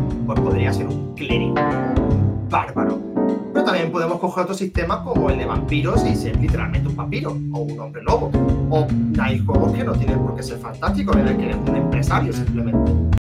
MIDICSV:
0, 0, Header, 1, 4, 480
1, 0, Start_track
1, 0, Key_signature, -3, "major"
1, 0, Tempo, 398936
1, 597, Time_signature, 4, 2, 24, 8
1, 12116, Key_signature, -4, "major"
1, 15855, End_track
2, 0, Start_track
2, 0, Title_t, "Upright piano"
2, 0, Program_c, 0, 0
2, 435, Note_on_c, 0, 55, 55
2, 436, Note_on_c, 0, 53, 60
2, 441, Note_on_c, 0, 58, 51
2, 445, Note_on_c, 0, 62, 53
2, 446, Note_on_c, 0, 67, 66
2, 1046, Note_off_c, 0, 53, 0
2, 1046, Note_off_c, 0, 55, 0
2, 1049, Note_off_c, 0, 58, 0
2, 1051, Note_off_c, 0, 62, 0
2, 1051, Note_off_c, 0, 67, 0
2, 1555, Note_on_c, 0, 53, 54
2, 1560, Note_on_c, 0, 55, 48
2, 1562, Note_on_c, 0, 58, 50
2, 1564, Note_on_c, 0, 62, 50
2, 1571, Note_on_c, 0, 65, 59
2, 2294, Note_off_c, 0, 53, 0
2, 2296, Note_off_c, 0, 55, 0
2, 2297, Note_off_c, 0, 58, 0
2, 2298, Note_off_c, 0, 62, 0
2, 2301, Note_off_c, 0, 65, 0
2, 2355, Note_on_c, 0, 55, 59
2, 2356, Note_on_c, 0, 57, 55
2, 2360, Note_on_c, 0, 59, 53
2, 2363, Note_on_c, 0, 61, 52
2, 2365, Note_on_c, 0, 64, 64
2, 2503, Note_off_c, 0, 55, 0
2, 2503, Note_off_c, 0, 57, 0
2, 2505, Note_off_c, 0, 59, 0
2, 2507, Note_off_c, 0, 61, 0
2, 2508, Note_off_c, 0, 64, 0
2, 3317, Note_on_c, 0, 55, 53
2, 3321, Note_on_c, 0, 57, 49
2, 3324, Note_on_c, 0, 59, 48
2, 3331, Note_on_c, 0, 61, 49
2, 3332, Note_on_c, 0, 64, 60
2, 3464, Note_off_c, 0, 55, 0
2, 3466, Note_off_c, 0, 57, 0
2, 3468, Note_off_c, 0, 59, 0
2, 3471, Note_off_c, 0, 61, 0
2, 3472, Note_off_c, 0, 64, 0
2, 3796, Note_on_c, 0, 55, 62
2, 3802, Note_on_c, 0, 57, 59
2, 3804, Note_on_c, 0, 59, 55
2, 3806, Note_on_c, 0, 61, 55
2, 3807, Note_on_c, 0, 63, 68
2, 3944, Note_off_c, 0, 55, 0
2, 3947, Note_off_c, 0, 57, 0
2, 3948, Note_off_c, 0, 59, 0
2, 3949, Note_off_c, 0, 61, 0
2, 3950, Note_off_c, 0, 63, 0
2, 4265, Note_on_c, 0, 56, 55
2, 4270, Note_on_c, 0, 58, 49
2, 4274, Note_on_c, 0, 59, 52
2, 4278, Note_on_c, 0, 63, 52
2, 4281, Note_on_c, 0, 66, 64
2, 4419, Note_off_c, 0, 56, 0
2, 4421, Note_off_c, 0, 58, 0
2, 4423, Note_off_c, 0, 59, 0
2, 4425, Note_off_c, 0, 63, 0
2, 4427, Note_off_c, 0, 66, 0
2, 6198, Note_on_c, 0, 56, 54
2, 6199, Note_on_c, 0, 60, 54
2, 6205, Note_on_c, 0, 63, 51
2, 6209, Note_on_c, 0, 65, 50
2, 6211, Note_on_c, 0, 67, 61
2, 6809, Note_off_c, 0, 56, 0
2, 6810, Note_off_c, 0, 60, 0
2, 6812, Note_off_c, 0, 63, 0
2, 6814, Note_off_c, 0, 65, 0
2, 6815, Note_off_c, 0, 67, 0
2, 7159, Note_on_c, 0, 56, 63
2, 7160, Note_on_c, 0, 59, 58
2, 7160, Note_on_c, 0, 62, 57
2, 7167, Note_on_c, 0, 64, 60
2, 7170, Note_on_c, 0, 66, 70
2, 7305, Note_off_c, 0, 56, 0
2, 7306, Note_off_c, 0, 59, 0
2, 7306, Note_off_c, 0, 62, 0
2, 7309, Note_off_c, 0, 64, 0
2, 7311, Note_off_c, 0, 66, 0
2, 10030, Note_on_c, 0, 56, 64
2, 10032, Note_on_c, 0, 58, 59
2, 10036, Note_on_c, 0, 60, 59
2, 10040, Note_on_c, 0, 61, 58
2, 10043, Note_on_c, 0, 65, 71
2, 10179, Note_off_c, 0, 56, 0
2, 10180, Note_off_c, 0, 58, 0
2, 10182, Note_off_c, 0, 60, 0
2, 10184, Note_off_c, 0, 61, 0
2, 10185, Note_off_c, 0, 65, 0
2, 11467, Note_on_c, 0, 55, 61
2, 11472, Note_on_c, 0, 61, 56
2, 11473, Note_on_c, 0, 58, 58
2, 11480, Note_on_c, 0, 63, 53
2, 11481, Note_on_c, 0, 65, 67
2, 11616, Note_off_c, 0, 55, 0
2, 11619, Note_off_c, 0, 58, 0
2, 11619, Note_off_c, 0, 61, 0
2, 11623, Note_off_c, 0, 63, 0
2, 11623, Note_off_c, 0, 65, 0
2, 12116, Note_on_c, 0, 56, 50
2, 12118, Note_on_c, 0, 58, 46
2, 12121, Note_on_c, 0, 60, 47
2, 12124, Note_on_c, 0, 63, 49
2, 12126, Note_on_c, 0, 67, 55
2, 12402, Note_off_c, 0, 56, 0
2, 12404, Note_off_c, 0, 58, 0
2, 12405, Note_off_c, 0, 60, 0
2, 12407, Note_off_c, 0, 63, 0
2, 12408, Note_off_c, 0, 67, 0
2, 13398, Note_on_c, 0, 58, 52
2, 13399, Note_on_c, 0, 56, 62
2, 13402, Note_on_c, 0, 60, 52
2, 13404, Note_on_c, 0, 63, 55
2, 13409, Note_on_c, 0, 67, 64
2, 14004, Note_off_c, 0, 56, 0
2, 14004, Note_off_c, 0, 58, 0
2, 14006, Note_off_c, 0, 60, 0
2, 14007, Note_off_c, 0, 63, 0
2, 14010, Note_off_c, 0, 67, 0
2, 14029, Note_on_c, 0, 56, 53
2, 14032, Note_on_c, 0, 59, 47
2, 14036, Note_on_c, 0, 61, 50
2, 14037, Note_on_c, 0, 63, 53
2, 14040, Note_on_c, 0, 64, 63
2, 14318, Note_off_c, 0, 56, 0
2, 14320, Note_off_c, 0, 59, 0
2, 14321, Note_off_c, 0, 61, 0
2, 14322, Note_off_c, 0, 63, 0
2, 14324, Note_off_c, 0, 64, 0
2, 15310, Note_on_c, 0, 56, 52
2, 15313, Note_on_c, 0, 58, 48
2, 15317, Note_on_c, 0, 61, 48
2, 15319, Note_on_c, 0, 63, 47
2, 15322, Note_on_c, 0, 64, 58
2, 15456, Note_off_c, 0, 56, 0
2, 15457, Note_off_c, 0, 58, 0
2, 15459, Note_off_c, 0, 61, 0
2, 15460, Note_off_c, 0, 63, 0
2, 15462, Note_off_c, 0, 64, 0
2, 15855, End_track
3, 0, Start_track
3, 0, Title_t, "Upright bass"
3, 0, Program_c, 1, 32
3, 125, Note_on_c, 1, 46, 72
3, 427, Note_off_c, 1, 46, 0
3, 434, Note_on_c, 1, 48, 99
3, 592, Note_off_c, 1, 48, 0
3, 608, Note_on_c, 1, 43, 53
3, 913, Note_off_c, 1, 43, 0
3, 1567, Note_on_c, 1, 48, 77
3, 1878, Note_off_c, 1, 48, 0
3, 1878, Note_on_c, 1, 50, 100
3, 2054, Note_off_c, 1, 50, 0
3, 2054, Note_on_c, 1, 48, 80
3, 2354, Note_off_c, 1, 48, 0
3, 2361, Note_on_c, 1, 50, 97
3, 2517, Note_off_c, 1, 50, 0
3, 2534, Note_on_c, 1, 43, 74
3, 2722, Note_off_c, 1, 43, 0
3, 5717, Note_on_c, 1, 51, 82
3, 5886, Note_off_c, 1, 51, 0
3, 5886, Note_on_c, 1, 53, 85
3, 6194, Note_off_c, 1, 53, 0
3, 6201, Note_on_c, 1, 50, 86
3, 6349, Note_off_c, 1, 50, 0
3, 6356, Note_on_c, 1, 51, 89
3, 6669, Note_off_c, 1, 51, 0
3, 6679, Note_on_c, 1, 50, 82
3, 6830, Note_off_c, 1, 50, 0
3, 6837, Note_on_c, 1, 48, 74
3, 7145, Note_off_c, 1, 48, 0
3, 7152, Note_on_c, 1, 46, 79
3, 7313, Note_off_c, 1, 46, 0
3, 7328, Note_on_c, 1, 44, 76
3, 7619, Note_off_c, 1, 44, 0
3, 7626, Note_on_c, 1, 47, 92
3, 7790, Note_off_c, 1, 47, 0
3, 7799, Note_on_c, 1, 52, 95
3, 8104, Note_off_c, 1, 52, 0
3, 8111, Note_on_c, 1, 49, 82
3, 8279, Note_off_c, 1, 49, 0
3, 8279, Note_on_c, 1, 50, 76
3, 9239, Note_off_c, 1, 50, 0
3, 9721, Note_on_c, 1, 50, 88
3, 10030, Note_off_c, 1, 50, 0
3, 10034, Note_on_c, 1, 48, 88
3, 10192, Note_off_c, 1, 48, 0
3, 10213, Note_on_c, 1, 49, 87
3, 10526, Note_off_c, 1, 49, 0
3, 10526, Note_on_c, 1, 48, 89
3, 10678, Note_off_c, 1, 48, 0
3, 10698, Note_on_c, 1, 46, 82
3, 10997, Note_off_c, 1, 46, 0
3, 11002, Note_on_c, 1, 44, 87
3, 11174, Note_off_c, 1, 44, 0
3, 11174, Note_on_c, 1, 43, 84
3, 11475, Note_off_c, 1, 43, 0
3, 11485, Note_on_c, 1, 44, 89
3, 11652, Note_off_c, 1, 44, 0
3, 11652, Note_on_c, 1, 46, 82
3, 11954, Note_off_c, 1, 46, 0
3, 11958, Note_on_c, 1, 47, 88
3, 12113, Note_off_c, 1, 47, 0
3, 12122, Note_on_c, 1, 48, 77
3, 12311, Note_off_c, 1, 48, 0
3, 13082, Note_on_c, 1, 55, 80
3, 13378, Note_off_c, 1, 55, 0
3, 13385, Note_on_c, 1, 56, 111
3, 13545, Note_off_c, 1, 56, 0
3, 13557, Note_on_c, 1, 53, 90
3, 13854, Note_off_c, 1, 53, 0
3, 13861, Note_on_c, 1, 51, 89
3, 14023, Note_off_c, 1, 51, 0
3, 14035, Note_on_c, 1, 52, 94
3, 14335, Note_off_c, 1, 52, 0
3, 14343, Note_on_c, 1, 49, 84
3, 14503, Note_off_c, 1, 49, 0
3, 14520, Note_on_c, 1, 48, 77
3, 14836, Note_off_c, 1, 48, 0
3, 14836, Note_on_c, 1, 47, 89
3, 14990, Note_off_c, 1, 47, 0
3, 15002, Note_on_c, 1, 46, 80
3, 15307, Note_off_c, 1, 46, 0
3, 15316, Note_on_c, 1, 37, 47
3, 15470, Note_off_c, 1, 37, 0
3, 15480, Note_on_c, 1, 40, 78
3, 15786, Note_off_c, 1, 40, 0
3, 15793, Note_on_c, 1, 44, 97
3, 15855, Note_off_c, 1, 44, 0
3, 15855, End_track
4, 0, Start_track
4, 0, Title_t, "Drums"
4, 115, Note_on_c, 9, 42, 49
4, 235, Note_off_c, 9, 42, 0
4, 432, Note_on_c, 9, 42, 40
4, 553, Note_off_c, 9, 42, 0
4, 599, Note_on_c, 9, 42, 38
4, 719, Note_off_c, 9, 42, 0
4, 1078, Note_on_c, 9, 42, 47
4, 1198, Note_off_c, 9, 42, 0
4, 1400, Note_on_c, 9, 42, 44
4, 1520, Note_off_c, 9, 42, 0
4, 1560, Note_on_c, 9, 42, 38
4, 1681, Note_off_c, 9, 42, 0
4, 2047, Note_on_c, 9, 42, 49
4, 2168, Note_off_c, 9, 42, 0
4, 2527, Note_on_c, 9, 42, 41
4, 2647, Note_off_c, 9, 42, 0
4, 3006, Note_on_c, 9, 42, 48
4, 3127, Note_off_c, 9, 42, 0
4, 3481, Note_on_c, 9, 42, 41
4, 3602, Note_off_c, 9, 42, 0
4, 3953, Note_on_c, 9, 42, 48
4, 4073, Note_off_c, 9, 42, 0
4, 4435, Note_on_c, 9, 42, 40
4, 4555, Note_off_c, 9, 42, 0
4, 4913, Note_on_c, 9, 42, 50
4, 5033, Note_off_c, 9, 42, 0
4, 5397, Note_on_c, 9, 42, 39
4, 5517, Note_off_c, 9, 42, 0
4, 5880, Note_on_c, 9, 42, 48
4, 6000, Note_off_c, 9, 42, 0
4, 6359, Note_on_c, 9, 42, 39
4, 6480, Note_off_c, 9, 42, 0
4, 6836, Note_on_c, 9, 42, 51
4, 6956, Note_off_c, 9, 42, 0
4, 7156, Note_on_c, 9, 42, 46
4, 7277, Note_off_c, 9, 42, 0
4, 7322, Note_on_c, 9, 42, 39
4, 7443, Note_off_c, 9, 42, 0
4, 7795, Note_on_c, 9, 42, 49
4, 7915, Note_off_c, 9, 42, 0
4, 8116, Note_on_c, 9, 42, 40
4, 8237, Note_off_c, 9, 42, 0
4, 8279, Note_on_c, 9, 42, 42
4, 8399, Note_off_c, 9, 42, 0
4, 8759, Note_on_c, 9, 42, 54
4, 8879, Note_off_c, 9, 42, 0
4, 9079, Note_on_c, 9, 42, 45
4, 9200, Note_off_c, 9, 42, 0
4, 9243, Note_on_c, 9, 42, 43
4, 9363, Note_off_c, 9, 42, 0
4, 9719, Note_on_c, 9, 42, 53
4, 9840, Note_off_c, 9, 42, 0
4, 10042, Note_on_c, 9, 42, 42
4, 10162, Note_off_c, 9, 42, 0
4, 10202, Note_on_c, 9, 42, 42
4, 10322, Note_off_c, 9, 42, 0
4, 10686, Note_on_c, 9, 42, 50
4, 10806, Note_off_c, 9, 42, 0
4, 11001, Note_on_c, 9, 42, 46
4, 11121, Note_off_c, 9, 42, 0
4, 11166, Note_on_c, 9, 42, 40
4, 11286, Note_off_c, 9, 42, 0
4, 11642, Note_on_c, 9, 42, 51
4, 11763, Note_off_c, 9, 42, 0
4, 11960, Note_on_c, 9, 42, 44
4, 12080, Note_off_c, 9, 42, 0
4, 12119, Note_on_c, 9, 42, 39
4, 12239, Note_off_c, 9, 42, 0
4, 12602, Note_on_c, 9, 42, 50
4, 12723, Note_off_c, 9, 42, 0
4, 12918, Note_on_c, 9, 42, 41
4, 13039, Note_off_c, 9, 42, 0
4, 13075, Note_on_c, 9, 42, 39
4, 13196, Note_off_c, 9, 42, 0
4, 13553, Note_on_c, 9, 42, 48
4, 13673, Note_off_c, 9, 42, 0
4, 13868, Note_on_c, 9, 42, 38
4, 13988, Note_off_c, 9, 42, 0
4, 14034, Note_on_c, 9, 42, 39
4, 14154, Note_off_c, 9, 42, 0
4, 14514, Note_on_c, 9, 42, 49
4, 14634, Note_off_c, 9, 42, 0
4, 14833, Note_on_c, 9, 42, 42
4, 14953, Note_off_c, 9, 42, 0
4, 14991, Note_on_c, 9, 42, 38
4, 15111, Note_off_c, 9, 42, 0
4, 15473, Note_on_c, 9, 42, 49
4, 15594, Note_off_c, 9, 42, 0
4, 15792, Note_on_c, 9, 42, 41
4, 15855, Note_off_c, 9, 42, 0
4, 15855, End_track
0, 0, End_of_file